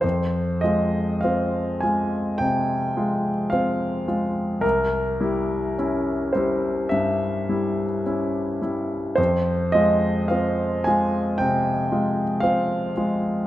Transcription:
\new Staff \with { instrumentName = "Grand piano" } { \time 4/4 \key f \minor \tempo 4 = 53 << { c''8 ees''8 f''8 aes''8 g''4 f''4 | bes'4. c''8 e''4. r8 | c''8 ees''8 f''8 aes''8 g''4 f''4 | } \\ { f,8 <aes f'>8 <c' f'>8 <aes f'>8 c8 <aes f'>8 <c' f'>8 <aes f'>8 | c,8 <g e'>8 <des' e'>8 <g e'>8 g,8 <g e'>8 <des' e'>8 <g e'>8 | f,8 <aes f'>8 <c' f'>8 <aes f'>8 c8 <aes f'>8 <c' f'>8 <aes f'>8 | } >> }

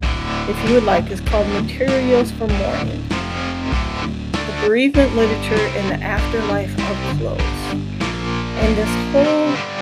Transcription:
<<
  \new Staff \with { instrumentName = "Overdriven electric guitar" } { \clef bass \time 4/4 \key g \major \tempo 4 = 98 <d, a, d>4 <g, d g>8 <d, a,>8 <d, a, d>8 <d, a,>8 <g, d g>8 <d, a,>8 | <d, a, d>8 <d, a,>8 <f, c f>4 <d, a, d>8 <d, a,>8 <d a d'>8 r8 | <g, d g>4 <c g c'>8 <g, d>8 <g, d g>8 <g, d>8 <c g c'>8 <g, d>8 | <g, d g>8 <g, d>8 <bes, f bes>4 <bes, f bes>4 <c g c'>8 <g, d g>8 | }
  \new Staff \with { instrumentName = "Picked electric bass" } { \clef bass \time 4/4 \key g \major d,,4 g,,8 d,,8 d,,8 d,,8 g,,8 d,,8 | d,,8 d,,8 f,,4 d,,8 d,,8 d,8 r8 | g,,4 c,8 g,,8 g,,8 g,,8 c,8 g,,8 | g,,8 g,,8 bes,,4 bes,,4 r4 | }
  \new DrumStaff \with { instrumentName = "Drums" } \drummode { \time 4/4 <hho bd>4 <hho sn>4 <hho bd>4 <hho sn>4 | <hho bd>4 <hho sn>4 <hho bd>4 <hho sn>4 | <hho bd>4 <hho sn>4 <hho bd>4 <hho sn>4 | <hho bd>4 <hho sn>4 <hho bd>4 r4 | }
>>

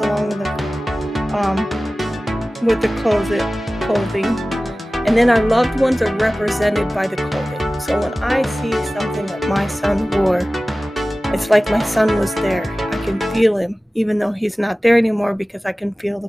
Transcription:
<<
  \new Staff \with { instrumentName = "Synth pluck" } { \time 4/4 \key a \major \tempo 4 = 107 <a d' fis'>8 r16 <a d' fis'>8 r16 <a d' fis'>16 r16 <a d' fis'>8 r16 <a d' fis'>8 r16 <a d' fis'>16 r16 | <a cis' e'>8 r16 <a cis' e'>8 r16 <a cis' e'>16 r16 <a cis' e'>8 r16 <a cis' fis'>8 r16 <a cis' fis'>16 r16 | <b e' g'>8 r16 <b e' g'>8 r16 <b e' g'>16 r16 <b e' g'>8 r16 <b e' g'>8 r16 <b e' g'>16 r16 | <d' fis' a'>8 r16 <d' fis' a'>8 r16 <d' fis' a'>16 r16 <d' fis' a'>8 r16 <d' fis' b'>8 r16 <d' fis' a'>16 r16 |
<d' fis' a'>8 r16 <d' fis' a'>8 r16 <d' fis' a'>16 r16 <d' fis' a'>8 r16 <d' fis' b'>8 r16 <d' fis' a'>16 r16 | <cis' e' a'>8 r16 <cis' e' a'>8 r16 <cis' e' a'>16 r16 <cis' e' a'>8 r16 <cis' e' a'>8 r16 <cis' e' a'>16 r16 | }
  \new Staff \with { instrumentName = "Analog synth pad" } { \time 4/4 \key a \major << { <d d' gis'>1 | <a e'>1 | <e b g'>1 | <d d' a'>1~ |
<d d' a'>1 | <a e'>1 | } \\ { fis'1 | cis'1 | fis''1~ | fis''1~ |
fis''1 | cis'1 | } >> }
  \new Staff \with { instrumentName = "Synth arpeggio sound" } { \clef bass \time 4/4 \key a \major d16 a16 d16 d16 a16 d16 a16 d16 d16 a16 r16 d16 a16 d16 fis'''16 a''16 | cis16 a16 cis16 cis16 a16 cis16 a16 cis16 cis16 a16 r16 cis16 a16 cis16 e'''16 a''16 | e16 g16 e16 e16 g16 e16 g16 e16 e16 g16 r16 e16 g16 e16 fis'''16 g''16 | d16 a16 d16 d16 a16 d16 a16 d16 d16 a16 r16 d16 a16 d16 fis'''16 a''16 |
d16 a16 d16 d16 a16 d16 a16 d16 d16 a16 r16 d16 a16 d16 fis'''16 a''16 | cis16 a16 cis16 cis16 a16 cis16 a16 cis16 cis16 a16 r16 cis16 a16 cis16 e'''16 a''16 | }
  \new Staff \with { instrumentName = "Analog synth bass" } { \clef bass \time 4/4 \key a \major d,8 r16 d,16 d,8 d,8 d,8 d,8 d,8 gis,,8 | a,,8 r16 a,,16 a,,8 a,,8 a,,8 a,,8 a,,8 fis,,8 | e,,8 r16 e,,16 e,,8 e,,8 e,,8 e,,8 e,,8 cis,8 | d,8 r16 d,16 d,8 d,8 d,8 d,8 d,8 cis,8 |
d,8 r16 d,16 d,8 d,8 d,8 d,8 d,8 gis,,8 | a,,8 r16 a,,16 a,,8 a,,8 a,,8 a,,8 a,,8 fis,,8 | }
  \new DrumStaff \with { instrumentName = "Drums" } \drummode { \time 4/4 hh16 hh16 hh16 hh16 <hh sn>16 hh16 <hho bd>16 hh16 <hh bd>16 hh16 hh16 hh16 <hh sn>16 hh16 hho16 hh16 | <hh bd>16 hh16 hh16 hh16 <hh sn>16 hh16 <hho bd>16 hh16 hh16 hh16 <hh bd>16 hh16 <hh sn>16 hh16 hho16 hh16 | hh16 hh16 hh16 hh16 <hh sn>16 hh16 <hh bd>16 hh16 <hh bd>16 hh16 hh16 hh16 <hh sn>16 hh16 hh16 hh16 | <hh bd>16 hh16 hh16 hh16 <hh sn>16 hh16 <hho bd>16 hh16 hh16 hh16 <hh bd>16 hh16 <hh sn>16 hh16 hho16 hh16 |
hh16 hh16 hh16 hh16 <hh sn>16 hh16 <hho bd>16 hh16 <hh bd>16 hh16 hh16 hh16 <hh sn>16 hh16 hho16 hh16 | <hh bd>16 hh16 hh16 hh16 <hh sn>16 hh16 <hho bd>16 hh16 hh16 hh16 <hh bd>16 hh16 <hh sn>16 hh16 hho16 hh16 | }
>>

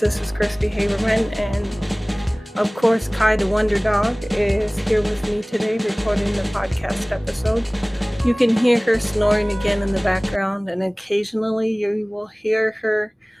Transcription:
<<
  \new Staff \with { instrumentName = "Ambient pad" } { \time 4/4 \key gis \dorian \tempo 4 = 162 << { dis''1 | b'1~ | b'1~ | b'1~ |
b'1 | cis''1~ | cis''1 | } \\ { <b eis' gis'>1~ | <b eis' gis'>1~ | <b eis' gis'>1~ | <b eis' gis'>1~ |
<b eis' gis'>1~ | <b eis' gis'>1~ | <b eis' gis'>1 | } >> }
  \new Staff \with { instrumentName = "Melodica" } { \time 4/4 \key gis \dorian r1 | r4. gis'16 gis'16 gis'16 r4. r16 | r1 | r1 |
r1 | r4. gis'16 r16 cis''8 r4. | r8. b'4. r4. r16 | }
  \new Staff \with { instrumentName = "Detuned saw bass" } { \clef bass \time 4/4 \key gis \dorian gis,,2 gis,,4. dis,,16 b,,16 | gis,,2 dis,,16 r4. r16 | gis,,2 gis,,4. dis,,16 b,,16 | gis,,2 dis,,16 r4. r16 |
gis,,2 gis,,4. dis,,16 b,,16 | gis,,2 dis,,16 r4. r16 | gis,,2 gis,,4. dis,,16 r16 | }
  \new DrumStaff \with { instrumentName = "Drums" } \drummode { \time 4/4 <hh bd>16 sn16 hh8 <hh sn>8 <hh bd>16 sn16 <hh sn>16 <hh sn>16 <hh sn>16 <hh sn>16 <hh sn>8 <hh sn>8 | <hh bd>16 sn16 hh16 sn16 <hh sn>16 sn16 <hh sn>16 sn16 <hh bd>8 hh16 sn16 <hh sn>8 <hh sn>16 sn16 | hh16 sn16 hh8 <hh sn>8 hh16 sn16 <hh sn>8 hh16 <hh sn>16 r16 hh16 <hh sn>8 | <hh bd>16 sn16 hh16 sn16 <hh sn>16 sn16 <hh sn>16 sn16 <hh sn>8 hh16 sn16 <hh sn>8 <hh sn>16 <hh sn>16 |
<hh sn>16 sn16 <hh sn>16 <hh sn>16 <hh sn>16 <hh sn>16 hh16 sn16 <hh bd>8 <hh sn>32 <hh sn>32 <hh sn>16 r8 <hh sn>8 | <hh bd>16 sn16 hh16 sn16 <hh sn>16 sn16 <hh sn>16 sn16 <hh bd>8 hh16 sn16 <hh sn>8 <hh sn>16 sn16 | hh16 sn16 hh8 <hh sn>8 hh16 sn16 <hh sn>8 hh16 <hh sn>16 r16 hh16 <hh sn>8 | }
>>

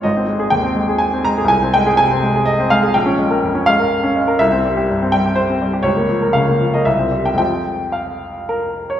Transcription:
<<
  \new Staff \with { instrumentName = "Grand piano" } { \time 3/4 \key aes \major \tempo 4 = 123 ees''4 g''4 aes''8 bes''8 | aes''8 g''8 aes''4 ees''8 f''8 | g''4. f''4. | e''4. g''8 c''4 |
des''4 f''8. ees''16 e''8. g''16 | g''4 f''4 bes'8. des''16 | }
  \new Staff \with { instrumentName = "Grand piano" } { \time 3/4 \key aes \major aes,,16 c'16 aes16 aes'16 ees,16 c'16 aes16 aes'8 c'16 aes16 aes'16 | c,16 c'16 aes16 aes'16 c16 c'16 aes16 aes'8 c'16 aes16 aes'16 | bes,,16 des'16 aes16 bes'16 f,16 des'16 aes16 bes'8 des'16 aes16 bes'16 | c,16 c'16 g16 g'16 g,16 c'16 g16 g'8 c'16 g16 g'16 |
des,16 bes16 f16 bes'16 des16 bes16 f16 bes'16 c,16 c'16 g16 g'16 | <f, aes c' f'>2. | }
>>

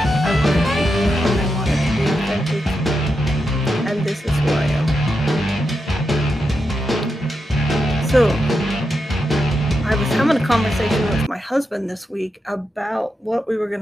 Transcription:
<<
  \new Staff \with { instrumentName = "Harmonica" } { \time 4/4 \key d \mixolydian \tempo 4 = 149 fis''8 e''8 d''8 d''4 r4. | r1 | r1 | r1 |
r1 | r1 | r1 | }
  \new Staff \with { instrumentName = "Distorted electric guitar" } { \clef bass \time 4/4 \key d \mixolydian d,16 r16 g,16 d,8 e,16 e,8 g,8 e,8 b,16 c8. | d,8 a,16 d,16 r16 g,8 r8. fis,16 r16 d,8 d,16 d,16 | d,8 c8 a,16 r4 r16 d,4~ d,16 r16 | d,8 a,16 d,16 r16 g,8 r8. fis,16 r16 d,8 d,16 d,16 |
d,8 c8 a,16 r4 r16 d,4~ d,16 r16 | d,8 a,16 d,16 r16 g,8 r8. fis,16 r16 d,8 d,16 d,16 | d,8 c8 a,16 r8. g,8 fis,8 d,16 fis,16 d,8 | }
  \new Staff \with { instrumentName = "Picked electric bass" } { \clef bass \time 4/4 \key d \mixolydian d,,16 r16 g,,16 d,,8 e,,16 e,,8 g,,8 e,,8 b,,16 c,8. | d,,8 a,,16 d,,16 r16 g,,8 r8. fis,,16 r16 d,,8 d,,16 d,,16 | d,,8 c,8 a,,16 r4 r16 d,,4~ d,,16 r16 | d,,8 a,,16 d,,16 r16 g,,8 r8. fis,,16 r16 d,,8 d,,16 d,,16 |
d,,8 c,8 a,,16 r4 r16 d,,4~ d,,16 r16 | d,,8 a,,16 d,,16 r16 g,,8 r8. fis,,16 r16 d,,8 d,,16 d,,16 | d,,8 c,8 a,,16 r8. g,,8 fis,,8 d,,16 fis,,16 d,,8 | }
  \new DrumStaff \with { instrumentName = "Drums" } \drummode { \time 4/4 <hho bd>8 hho16 bd16 <hho sn>16 bd16 hho8 <hho bd>8 <hho bd>8 <hho sn>16 bd16 hho8 | <cymc bd>8 <bd cymr>8 <cymr sn>8 cymr8 cymr8 <bd cymr>8 <cymr sn>8 <bd cymr>8 | <bd cymr>8 <bd cymr>8 <cymr sn>8 cymr8 cymr8 <bd cymr>8 <cymr sn>8 <bd cymr>8 | <bd cymr>8 <bd cymr>8 <cymr sn>8 cymr8 cymr8 <bd cymr>8 <cymr sn>8 <bd cymr>8 |
<bd cymr>8 <bd cymr>8 <cymr sn>8 cymr8 cymr8 <bd cymr>8 <cymr sn>8 <bd cymr>8 | <bd cymr>8 <bd cymr>8 <cymr sn>8 cymr8 cymr8 <bd cymr>8 <cymr sn>8 <bd cymr>8 | <bd cymr>8 <bd cymr>8 <cymr sn>8 cymr8 cymr8 <bd cymr>8 <cymr sn>8 <bd cymr>8 | }
>>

